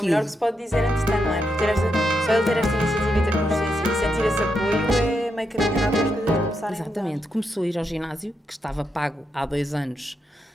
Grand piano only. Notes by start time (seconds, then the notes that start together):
0.72 D#3 D#4 D#5
1.07 G3 G4 G#4
1.24 D#3 D#4 D#5
1.59 G#3 G4 G#4
1.94 D#3 D#4 D#5
2.29 G#3 G#4 C5
2.47 D#3 D#4 D#5
2.64 G#3 G#4 C5
2.99 G#3 G#4 C5
3.33 D#3 D#4 D#5
3.50 D#3 D#4 D#5
3.86 G3 G4 A#4
4.03 D#3 D#4 D#5
4.38 G3 G4 A#4
4.72 D#3 D#4 D#5
4.89 D#4 G4 G#4
5.59 D#4 G4 G#4
5.77 D#4 G4 G#4
5.94 D#4 G4 G#4
6.28 G#3 D#4 G4 G#4 C5 D#5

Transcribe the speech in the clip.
Que é o melhor que se pode dizer entretanto, não é? Porque esta, só ele ter esta iniciativa e ter consciência e sentir esse apoio é meio caminho andado para as coisas começarem Exatamente. a mudar. Começou a ir ao ginásio, que estava pago há dois anos